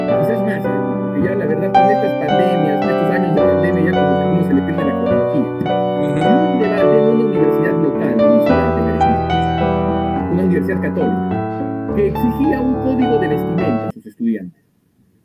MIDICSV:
0, 0, Header, 1, 2, 480
1, 0, Start_track
1, 0, Key_signature, 2, "minor"
1, 0, Tempo, 550964
1, 87, Time_signature, 3, 2, 24, 8
1, 2966, Tempo, 568182
1, 6326, Tempo, 552486
1, 8726, Tempo, 573614
1, 11874, End_track
2, 0, Start_track
2, 0, Title_t, "Grand piano"
2, 0, Program_c, 0, 0
2, 0, Control_c, 0, 64, 127
2, 0, Note_on_c, 0, 47, 47
2, 0, Note_on_c, 0, 54, 49
2, 0, Note_on_c, 0, 62, 44
2, 0, Note_on_c, 0, 66, 56
2, 0, Note_on_c, 0, 69, 61
2, 0, Note_on_c, 0, 74, 60
2, 0, Note_on_c, 0, 76, 75
2, 0, Note_on_c, 0, 78, 72
2, 71, Note_off_c, 0, 74, 0
2, 71, Note_on_c, 0, 74, 72
2, 89, Note_off_c, 0, 47, 0
2, 89, Note_on_c, 0, 47, 61
2, 98, Note_off_c, 0, 76, 0
2, 98, Control_c, 0, 64, 0
2, 100, Note_off_c, 0, 54, 0
2, 100, Note_off_c, 0, 78, 0
2, 102, Note_off_c, 0, 62, 0
2, 103, Note_off_c, 0, 66, 0
2, 104, Note_on_c, 0, 67, 59
2, 106, Note_off_c, 0, 69, 0
2, 259, Control_c, 0, 64, 127
2, 326, Note_on_c, 0, 55, 43
2, 550, Note_off_c, 0, 47, 0
2, 561, Note_on_c, 0, 71, 58
2, 563, Note_on_c, 0, 47, 46
2, 573, Note_off_c, 0, 67, 0
2, 577, Note_off_c, 0, 74, 0
2, 584, Note_on_c, 0, 62, 39
2, 586, Note_on_c, 0, 67, 40
2, 795, Note_off_c, 0, 55, 0
2, 808, Note_on_c, 0, 55, 43
2, 1038, Note_off_c, 0, 47, 0
2, 1051, Note_on_c, 0, 47, 51
2, 1254, Note_off_c, 0, 71, 0
2, 1265, Note_off_c, 0, 62, 0
2, 1266, Note_off_c, 0, 67, 0
2, 1280, Note_off_c, 0, 55, 0
2, 1293, Note_on_c, 0, 55, 48
2, 1517, Note_off_c, 0, 47, 0
2, 1520, Note_on_c, 0, 79, 97
2, 1525, Note_off_c, 0, 55, 0
2, 1534, Note_on_c, 0, 48, 66
2, 1538, Note_on_c, 0, 74, 63
2, 1539, Note_on_c, 0, 72, 60
2, 1544, Control_c, 0, 64, 0
2, 1674, Control_c, 0, 64, 127
2, 1770, Note_on_c, 0, 62, 42
2, 1990, Note_on_c, 0, 78, 87
2, 1998, Note_off_c, 0, 74, 0
2, 2001, Note_off_c, 0, 72, 0
2, 2002, Note_on_c, 0, 55, 49
2, 2011, Note_on_c, 0, 74, 53
2, 2014, Note_on_c, 0, 72, 62
2, 2015, Note_off_c, 0, 79, 0
2, 2227, Note_off_c, 0, 62, 0
2, 2240, Note_on_c, 0, 62, 44
2, 2455, Note_on_c, 0, 76, 85
2, 2460, Note_off_c, 0, 55, 0
2, 2466, Note_off_c, 0, 72, 0
2, 2473, Note_on_c, 0, 55, 51
2, 2474, Note_on_c, 0, 67, 63
2, 2479, Note_on_c, 0, 72, 56
2, 2487, Note_off_c, 0, 78, 0
2, 2689, Note_off_c, 0, 74, 0
2, 2704, Note_off_c, 0, 62, 0
2, 2717, Note_on_c, 0, 62, 45
2, 2928, Note_off_c, 0, 67, 0
2, 2931, Note_off_c, 0, 48, 0
2, 2931, Note_off_c, 0, 72, 0
2, 2937, Note_on_c, 0, 74, 82
2, 2947, Note_off_c, 0, 55, 0
2, 2956, Note_off_c, 0, 62, 0
2, 2964, Note_on_c, 0, 42, 59
2, 2965, Note_on_c, 0, 66, 58
2, 2965, Note_on_c, 0, 71, 51
2, 2968, Note_off_c, 0, 76, 0
2, 2978, Control_c, 0, 64, 0
2, 3114, Control_c, 0, 64, 127
2, 3209, Note_on_c, 0, 54, 38
2, 3411, Note_on_c, 0, 78, 80
2, 3422, Note_off_c, 0, 71, 0
2, 3425, Note_off_c, 0, 74, 0
2, 3434, Note_on_c, 0, 71, 60
2, 3437, Note_on_c, 0, 74, 54
2, 3447, Note_on_c, 0, 50, 40
2, 3640, Note_off_c, 0, 66, 0
2, 3663, Note_off_c, 0, 54, 0
2, 3676, Note_on_c, 0, 54, 47
2, 3885, Note_off_c, 0, 42, 0
2, 3904, Note_off_c, 0, 50, 0
2, 3908, Note_off_c, 0, 54, 0
2, 3913, Note_on_c, 0, 42, 53
2, 3924, Control_c, 0, 64, 0
2, 4052, Control_c, 0, 64, 127
2, 4121, Note_off_c, 0, 71, 0
2, 4123, Note_off_c, 0, 74, 0
2, 4129, Note_on_c, 0, 73, 75
2, 4161, Note_on_c, 0, 58, 47
2, 4165, Note_off_c, 0, 78, 0
2, 4367, Note_on_c, 0, 74, 72
2, 4386, Note_off_c, 0, 42, 0
2, 4395, Note_off_c, 0, 73, 0
2, 4397, Note_off_c, 0, 58, 0
2, 4402, Note_on_c, 0, 66, 53
2, 4404, Note_on_c, 0, 47, 50
2, 4404, Note_on_c, 0, 71, 51
2, 4413, Control_c, 0, 64, 0
2, 4546, Control_c, 0, 64, 127
2, 4648, Note_on_c, 0, 62, 38
2, 4869, Note_on_c, 0, 78, 72
2, 4885, Note_off_c, 0, 74, 0
2, 4887, Note_on_c, 0, 54, 40
2, 4891, Note_off_c, 0, 71, 0
2, 4899, Note_on_c, 0, 74, 58
2, 4904, Note_on_c, 0, 71, 52
2, 5094, Note_off_c, 0, 66, 0
2, 5112, Note_off_c, 0, 62, 0
2, 5125, Note_on_c, 0, 62, 49
2, 5323, Note_off_c, 0, 78, 0
2, 5339, Note_on_c, 0, 78, 83
2, 5354, Note_off_c, 0, 74, 0
2, 5355, Note_off_c, 0, 54, 0
2, 5357, Note_off_c, 0, 71, 0
2, 5367, Note_on_c, 0, 74, 53
2, 5368, Note_on_c, 0, 54, 57
2, 5370, Note_on_c, 0, 71, 59
2, 5597, Note_off_c, 0, 62, 0
2, 5609, Note_on_c, 0, 62, 46
2, 5696, Note_on_c, 0, 76, 81
2, 5722, Note_off_c, 0, 78, 0
2, 5802, Note_off_c, 0, 74, 0
2, 5812, Note_off_c, 0, 47, 0
2, 5813, Note_off_c, 0, 71, 0
2, 5815, Note_on_c, 0, 74, 83
2, 5831, Note_off_c, 0, 54, 0
2, 5834, Note_off_c, 0, 76, 0
2, 5840, Note_off_c, 0, 62, 0
2, 5847, Note_on_c, 0, 66, 64
2, 5850, Note_on_c, 0, 50, 61
2, 5850, Note_on_c, 0, 69, 62
2, 5856, Control_c, 0, 64, 0
2, 6018, Control_c, 0, 64, 127
2, 6088, Note_on_c, 0, 62, 45
2, 6286, Note_off_c, 0, 69, 0
2, 6298, Note_on_c, 0, 69, 72
2, 6318, Note_off_c, 0, 66, 0
2, 6325, Note_off_c, 0, 74, 0
2, 6331, Note_on_c, 0, 57, 45
2, 6331, Note_on_c, 0, 66, 54
2, 6334, Note_on_c, 0, 64, 56
2, 6571, Note_off_c, 0, 62, 0
2, 6584, Note_on_c, 0, 62, 53
2, 6805, Note_off_c, 0, 57, 0
2, 6818, Note_on_c, 0, 57, 58
2, 7018, Note_off_c, 0, 66, 0
2, 7019, Note_off_c, 0, 64, 0
2, 7027, Note_on_c, 0, 74, 86
2, 7043, Note_off_c, 0, 62, 0
2, 7056, Note_on_c, 0, 62, 57
2, 7058, Note_off_c, 0, 69, 0
2, 7254, Note_off_c, 0, 50, 0
2, 7266, Note_on_c, 0, 76, 89
2, 7276, Note_off_c, 0, 57, 0
2, 7282, Note_off_c, 0, 62, 0
2, 7283, Note_off_c, 0, 74, 0
2, 7293, Note_on_c, 0, 40, 66
2, 7293, Note_on_c, 0, 71, 70
2, 7295, Note_on_c, 0, 67, 68
2, 7298, Control_c, 0, 64, 0
2, 7464, Control_c, 0, 64, 127
2, 7535, Note_on_c, 0, 52, 48
2, 7737, Note_on_c, 0, 79, 82
2, 7768, Note_off_c, 0, 76, 0
2, 7778, Note_on_c, 0, 47, 47
2, 7974, Note_off_c, 0, 71, 0
2, 7975, Note_off_c, 0, 67, 0
2, 7990, Note_on_c, 0, 78, 92
2, 7999, Note_off_c, 0, 79, 0
2, 8002, Note_off_c, 0, 52, 0
2, 8015, Note_on_c, 0, 52, 51
2, 8234, Note_on_c, 0, 76, 67
2, 8245, Note_off_c, 0, 78, 0
2, 8258, Note_on_c, 0, 71, 55
2, 8259, Note_on_c, 0, 55, 51
2, 8260, Note_on_c, 0, 67, 46
2, 8485, Note_off_c, 0, 52, 0
2, 8498, Note_on_c, 0, 52, 51
2, 8695, Note_off_c, 0, 40, 0
2, 8704, Note_off_c, 0, 47, 0
2, 8719, Note_off_c, 0, 55, 0
2, 8726, Note_off_c, 0, 52, 0
2, 8736, Control_c, 0, 64, 0
2, 8738, Note_on_c, 0, 42, 59
2, 8896, Control_c, 0, 64, 127
2, 8972, Note_on_c, 0, 54, 37
2, 9190, Note_off_c, 0, 42, 0
2, 9196, Note_off_c, 0, 54, 0
2, 9205, Note_on_c, 0, 42, 53
2, 9208, Control_c, 0, 64, 0
2, 9376, Control_c, 0, 64, 127
2, 9449, Note_on_c, 0, 54, 48
2, 9449, Note_on_c, 0, 78, 55
2, 9648, Note_off_c, 0, 76, 0
2, 9660, Note_off_c, 0, 71, 0
2, 9661, Note_off_c, 0, 67, 0
2, 9675, Note_off_c, 0, 78, 0
2, 9676, Note_off_c, 0, 42, 0
2, 9684, Note_off_c, 0, 54, 0
2, 9698, Control_c, 0, 64, 0
2, 9700, Note_on_c, 0, 45, 63
2, 9701, Note_on_c, 0, 76, 58
2, 9839, Control_c, 0, 64, 127
2, 9944, Note_on_c, 0, 61, 47
2, 10150, Note_off_c, 0, 76, 0
2, 10168, Note_off_c, 0, 45, 0
2, 10174, Note_off_c, 0, 61, 0
2, 10182, Note_on_c, 0, 38, 48
2, 10186, Control_c, 0, 64, 0
2, 10320, Control_c, 0, 64, 127
2, 10407, Note_on_c, 0, 81, 77
2, 10424, Note_on_c, 0, 45, 36
2, 10644, Note_on_c, 0, 80, 64
2, 10659, Note_off_c, 0, 81, 0
2, 10663, Note_on_c, 0, 50, 42
2, 10884, Note_off_c, 0, 45, 0
2, 10897, Note_on_c, 0, 45, 43
2, 11127, Note_off_c, 0, 50, 0
2, 11130, Note_on_c, 0, 78, 67
2, 11140, Note_on_c, 0, 50, 44
2, 11144, Note_off_c, 0, 80, 0
2, 11377, Note_on_c, 0, 54, 42
2, 11581, Note_off_c, 0, 38, 0
2, 11590, Note_off_c, 0, 45, 0
2, 11599, Note_off_c, 0, 50, 0
2, 11603, Note_on_c, 0, 76, 77
2, 11606, Note_off_c, 0, 54, 0
2, 11620, Control_c, 0, 64, 0
2, 11620, Note_on_c, 0, 45, 53
2, 11623, Note_off_c, 0, 78, 0
2, 11623, Note_on_c, 0, 73, 47
2, 11744, Control_c, 0, 64, 127
2, 11874, Note_off_c, 0, 45, 0
2, 11874, Note_off_c, 0, 73, 0
2, 11874, Note_off_c, 0, 76, 0
2, 11874, End_track
0, 0, End_of_file